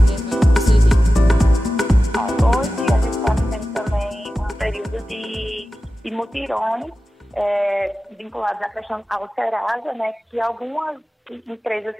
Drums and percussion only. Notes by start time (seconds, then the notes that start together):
0.07 cabasa
0.18 high conga, cabasa
0.32 muted conga, cabasa
0.42 kick, cabasa
0.56 cross-stick, cabasa
0.66 muted conga, high conga, low conga, cabasa
0.81 cabasa
0.91 kick, cross-stick, cabasa
1.05 muted conga, low conga, cabasa
1.15 low conga, cabasa
1.30 cross-stick, cabasa
1.40 kick, muted conga, high conga, cabasa
1.55 cabasa
1.65 high conga, cabasa
1.79 cross-stick, muted conga, cabasa
1.90 kick, low conga, cabasa
2.04 cabasa
2.14 cross-stick, high conga, cabasa
2.29 muted conga, high conga, cabasa
2.39 kick, low conga, cabasa
2.53 cross-stick, cabasa
2.63 muted conga, high conga, low conga, cabasa
2.78 cabasa
2.88 kick, cross-stick, cabasa
3.02 muted conga, cabasa
3.13 cabasa
3.27 cross-stick, low conga, cabasa
3.37 kick, muted conga, high conga, cabasa
3.51 cabasa
3.62 high conga, cabasa
3.76 cross-stick, muted conga, cabasa
3.86 kick, low conga, cabasa
4.01 cabasa
4.11 high conga, cabasa
4.25 muted conga, cabasa
4.36 kick, cabasa
4.50 cross-stick, cabasa
4.60 muted conga, high conga, low conga, cabasa
4.74 cabasa
4.85 kick, cross-stick, cabasa
4.99 muted conga, low conga, cabasa
5.09 low conga, cabasa
5.24 cross-stick, cabasa
5.34 kick, muted conga, high conga, cabasa
5.48 cabasa
5.58 high conga, cabasa
5.72 cross-stick, muted conga, cabasa
5.83 kick, low conga, cabasa
5.97 cabasa
6.07 high conga, cabasa
6.22 muted conga, high conga, cabasa
6.32 kick, low conga, cabasa
6.46 cross-stick, cabasa
6.57 muted conga, high conga, low conga, cabasa
6.71 cabasa
6.81 kick, cross-stick, cabasa
6.95 muted conga, cabasa
7.06 cabasa
7.20 cross-stick, low conga, cabasa
7.30 kick, muted conga, high conga, cabasa
7.45 cabasa
7.55 high conga, cabasa
7.69 cross-stick, muted conga, cabasa
7.80 kick, low conga, cabasa
7.94 cabasa
8.04 cross-stick, high conga, cabasa
8.19 muted conga, cabasa
8.29 kick, cabasa
8.43 cross-stick, cabasa
8.53 muted conga, high conga, low conga, cabasa
8.68 kick, cabasa
8.78 kick, cross-stick, cabasa
8.92 muted conga, low conga, cabasa
9.03 low conga, cabasa
9.17 cross-stick, cabasa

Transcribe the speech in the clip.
deverão proceder? Hoje a gente está vivendo também um período de, de mutirões é, vinculados à questão ao Serasa, né, que algumas empresas